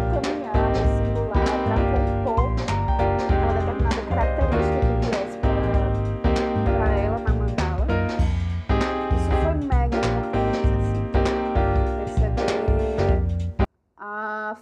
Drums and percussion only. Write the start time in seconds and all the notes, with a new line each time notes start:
0.13 closed hi-hat
0.23 snare, clap
0.43 closed hi-hat
0.54 kick, closed hi-hat
0.74 snare, closed hi-hat
0.84 kick, closed hi-hat
1.04 closed hi-hat
1.15 closed hi-hat
1.35 kick, closed hi-hat
1.46 snare, clap
1.66 closed hi-hat
1.76 kick, closed hi-hat
1.96 kick, closed hi-hat
2.07 closed hi-hat
2.27 closed hi-hat
2.37 kick, closed hi-hat
2.57 snare, closed hi-hat
2.68 snare, clap
2.88 kick, closed hi-hat
2.99 closed hi-hat
3.18 snare, closed hi-hat
3.29 kick, closed hi-hat
3.49 closed hi-hat
3.60 closed hi-hat
3.79 kick, closed hi-hat
3.91 snare, clap
4.10 closed hi-hat
4.21 kick, closed hi-hat
4.41 kick, closed hi-hat
4.51 closed hi-hat
4.71 closed hi-hat
4.82 kick, closed hi-hat
5.02 snare, closed hi-hat
5.12 snare, clap
5.33 closed hi-hat
5.43 kick, closed hi-hat
5.63 closed hi-hat
5.74 kick, closed hi-hat
5.94 closed hi-hat
6.05 closed hi-hat
6.24 kick, closed hi-hat
6.36 snare, clap
6.55 closed hi-hat
6.66 kick, closed hi-hat
6.86 kick, closed hi-hat
6.96 closed hi-hat
7.17 closed hi-hat
7.27 kick, closed hi-hat
7.48 closed hi-hat
7.58 snare, clap
7.78 kick, closed hi-hat
7.89 closed hi-hat
8.09 snare, closed hi-hat
8.19 kick, crash
8.39 closed hi-hat
8.50 closed hi-hat
8.69 kick, closed hi-hat
8.81 snare, clap
9.00 closed hi-hat
9.10 kick, open hi-hat
9.31 kick, closed hi-hat
9.41 closed hi-hat
9.61 closed hi-hat
9.72 kick, closed hi-hat
9.92 snare, closed hi-hat
10.02 snare, clap
10.23 closed hi-hat
10.33 open hi-hat
10.53 snare, closed hi-hat
10.64 kick, closed hi-hat
10.84 closed hi-hat
10.94 closed hi-hat
11.14 kick, closed hi-hat
11.25 snare, clap
11.45 closed hi-hat
11.55 kick, open hi-hat
11.76 kick, closed hi-hat
11.86 closed hi-hat
12.06 closed hi-hat
12.17 kick, closed hi-hat
12.37 snare, closed hi-hat
12.47 snare, clap
12.68 kick, closed hi-hat
12.79 open hi-hat
12.98 snare, closed hi-hat
13.09 kick, closed hi-hat
13.29 closed hi-hat
13.39 closed hi-hat
13.59 kick, closed hi-hat